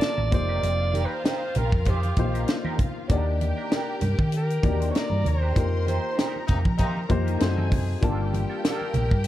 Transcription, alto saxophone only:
Already playing: D5
0.35 D5
1.05 B4
1.13 C5
1.58 A#4
1.90 G4
3.75 A#4
4.37 A#4
4.91 C#5
4.98 D5
5.28 C5
5.59 A#4
5.89 C5
8.67 A#4

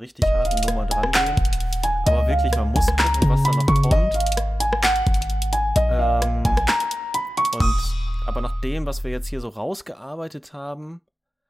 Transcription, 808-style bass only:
0.22 D#1
1.37 D#1
2.07 C#2
2.76 C#2
3.22 C#3
3.68 C#3
3.91 G#1
5.07 G#1
5.76 A#1
6.45 A#1
7.60 D#1

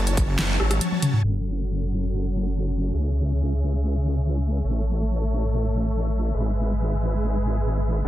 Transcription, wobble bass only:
Already playing: F#1
0.39 F#1
0.60 G#1
1.24 F#1
2.94 C#2
4.64 A1
6.34 G#1

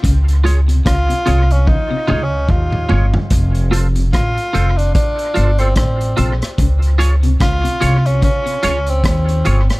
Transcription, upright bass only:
0.05 C#2
0.87 C#2
1.28 C2
2.10 C#2
2.49 D#2
2.92 G1
3.32 F1
4.14 A1
4.55 F1
5.37 G1
5.77 A1
6.19 A#1
6.59 C#2
7.41 C#2
7.82 C2
8.64 C#2
9.04 D#2
9.47 G1

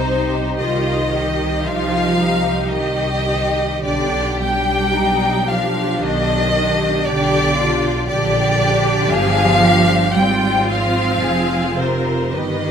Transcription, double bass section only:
Already playing: C2
0.60 C2
1.66 C2
2.74 C2
3.85 B1
4.96 B1
6.01 B1
7.05 B1
8.08 A#1
9.11 G1
10.16 G#1
11.22 F1
12.33 G1

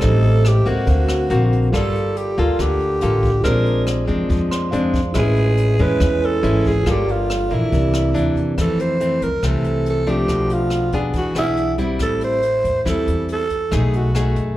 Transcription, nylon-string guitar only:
0.01 A2 G3 C4 D#4
0.66 A#3 C4 F#4
0.87 D3
1.30 A#3 C4 F#4
1.73 G3 A#3 F4 A4
2.38 A#3 F4 A4
2.60 D3
3.02 A#3 F4 A4
3.43 A#2 G#3 C4 D4
4.08 G#3 C4 D4
4.29 F3
4.72 G#3 C4 D4
5.15 A2 G#3 C#4 E4
5.79 G#3 C#4 E4
6.00 E3
6.43 G#3 C#4 E4
6.86 G3 A#3 F4 A4
7.50 E3 A#3 D4
7.73 C3
8.14 E3 A#3 D4
8.58 F2 E3 A3 C4
9.00 E3 A3 C4
9.43 C3 E3 A3 C4
10.07 F3 A3 D4
10.29 B2
10.94 B3 D4 G#4
11.15 E3
11.36 B3 D4 G#4
11.78 G3 C4 E4
12.00 A2
12.85 E3 G3 C4 E4
13.71 B2 A3 D#4 G#4
14.15 A3 D#4 G#4

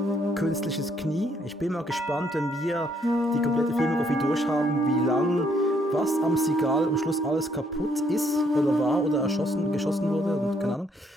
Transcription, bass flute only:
Already playing: G3
3.02 A#3
4.05 D4
4.86 D#4
5.07 F4
5.38 A4
5.43 G4
5.99 D#4
7.74 D4 D#4
9.22 G3

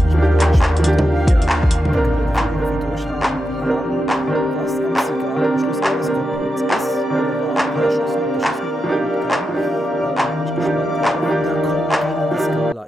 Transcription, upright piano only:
Already playing: F3 D4 G4
0.14 F3 D4
0.22 G4
0.79 F3
0.84 D4 G4
1.89 D#3 C4
1.94 D4 A#4
2.54 D#3 C4
2.59 D4 A#4
3.62 D#3 C4
3.67 D4 A#4
4.27 D#3 C4
4.33 D4 A#4
5.36 D#3 C4
5.42 D4 A#4
6.01 D#3 C4
6.06 D4 A#4
7.10 D#3 C4
7.15 D4 A#4
7.75 D#3 C4
7.81 D4 A#4
8.84 F3 D4
8.89 D#4 G4
9.49 F3 D4
9.54 D#4 G4
10.58 F3 D4
10.63 D#4 G4
11.23 F3 D4
11.28 D#4 G4
12.31 F3 D4
12.37 D#4 G4

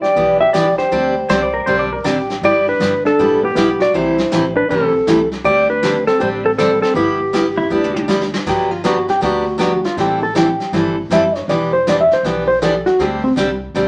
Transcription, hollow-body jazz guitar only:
0.02 G4
0.41 G4
0.54 G4
0.78 G4
2.44 G4
2.67 D4
3.05 D4
3.43 B3
3.55 B3
3.80 F#4
3.94 E4
4.56 D4
4.69 C4
5.45 G4
5.69 D4
6.08 C4
6.20 G4
6.45 C4
6.58 C4
6.81 C4
6.96 B3
8.49 G4
8.71 F4
8.86 F#4
9.10 G4
9.25 F#4
9.61 F#4
9.85 F4
10.00 G4
10.23 A4
10.38 G4
11.13 E5
11.36 C#5
11.49 D5
11.73 C5
11.89 D5
12.01 E5
12.13 C5
12.26 B4
12.48 C5
12.63 A4
12.86 F#4
13.01 G4
13.24 C4

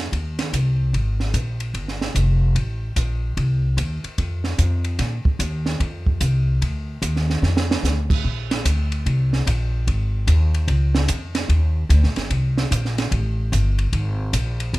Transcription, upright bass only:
Already playing: F2
0.12 D#2
0.53 C2
0.93 G#1
1.34 A#1
1.74 G1
2.15 F1
2.55 A1
2.96 A#1
3.37 C2
3.77 D#2
4.04 muted upright bass stroke
4.18 F2
4.58 F2
4.99 A#2
5.25 muted upright bass stroke
5.39 D#2
5.80 F2
6.21 C2
6.61 D2
7.02 D#2
7.42 F2
7.83 D2
8.24 A#1
8.65 D2
9.06 C2
9.47 A#1
9.87 G#1
10.27 D#2
10.68 C#2
11.09 F2
11.49 D#2
11.89 D2
12.03 A#1
12.17 G1
12.30 C2
12.71 A#1
13.11 A1
13.52 G1
13.93 G#1
14.33 A#1
14.73 G1

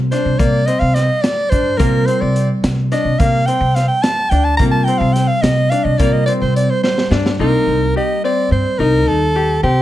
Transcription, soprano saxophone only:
0.12 C5
0.38 D5
0.66 D#5
0.80 F5
0.94 D#5
1.22 D5
1.50 C5
1.78 A#4
2.06 C5
2.21 D5
2.92 D#5
3.19 F5
3.46 G5
3.75 F5
3.88 G5
4.03 A5
4.30 G5
4.44 A5
4.57 A#5
4.71 A5
4.84 G5
4.98 F5
5.13 G5
5.28 F5
5.42 D#5
5.70 F5
5.84 D#5
5.98 D5
6.13 D#5
6.26 D5
6.42 C5
6.56 D5
6.70 C5
6.83 C5
7.40 A#4
7.97 D#5
8.25 D5
8.52 C5
8.79 A#4
9.08 A4
9.64 G4

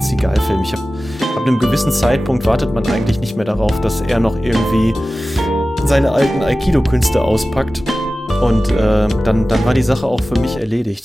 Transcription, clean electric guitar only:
Already playing: G4
0.39 A4
1.23 C5
1.63 D5
4.56 C5
5.39 A#4
6.22 G4
7.05 A4
7.89 C5
8.30 D5

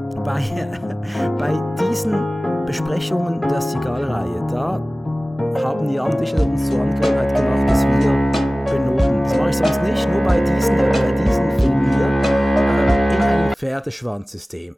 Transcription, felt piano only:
Already playing: C#2 G#2 C#3 G#3 F4 G#4 C5 C#5 F5
0.17 G#2
0.50 F3
0.82 G#2
1.14 G#2 C4
1.19 A#3 F4
1.46 D#3 G#4
1.78 G#2 A#4
2.10 D#3 G#4
2.44 F3 C4 F4 G#4
2.77 D#3
3.10 F3
3.42 D#3 C#4 F4 G#4
3.75 D#2
4.08 A#2
4.40 D#3
4.72 A#2
5.05 D#3
5.39 A#2 A#4
5.55 C5
5.73 G#3
6.05 A#2 E4 C#5
6.38 C#3
6.72 G#3
7.02 C#4 C#5
7.35 G#3 D#5
7.67 C#3 E5
7.72 G#4
8.04 G#3
8.36 C#4
8.66 G#3 C#5
8.97 C#3 C#5
9.02 F4
9.30 A#3 C5
9.63 C#4 D#5
9.96 A#3 C#5
10.30 F4 C5
10.62 A#3 A#4
10.79 C5
10.86 A#4
10.91 C5
10.95 C3
11.27 A#3 F4 C#5
11.61 C#3
11.95 G#3
12.23 C#4 C#5
12.56 G#3 D#5
12.87 C#3 G#4 F5
13.20 G#3 F5

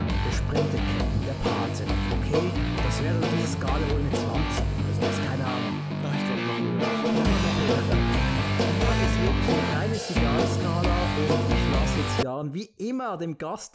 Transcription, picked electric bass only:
0.10 G1
0.33 G1
0.54 G1
1.00 G1
1.21 G1
1.43 G1
1.67 G1
1.90 G1
2.11 G1
2.32 G1
2.56 A#1
2.78 A1
2.99 A1
3.22 A1
3.44 F#1
3.68 G1
3.90 G1
4.12 G1
4.57 G1
4.79 G1
5.03 G1
5.24 G1
7.25 G1
7.70 G1
7.93 A#1
8.14 C2
8.36 G1
8.82 A1
9.27 G1
9.49 F1
9.72 G1
10.16 A#1
10.39 G1
10.62 G1
10.84 G1
11.27 G1
11.51 A#1
11.74 C2
11.95 G1

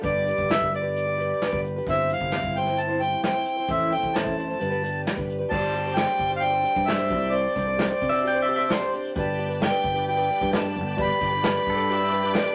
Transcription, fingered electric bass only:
0.04 G1
0.38 G1
0.62 G1
1.53 G1
1.87 G1
2.20 G1
2.44 G1
3.69 A1
4.04 A1
4.27 A1
4.61 G1
5.18 G1
5.52 G1
6.19 G1
6.76 G2
7.10 C2
7.57 C2
8.02 C3
9.16 G1
9.84 G1
10.42 G2
10.76 G1
11.21 G1
11.67 G2

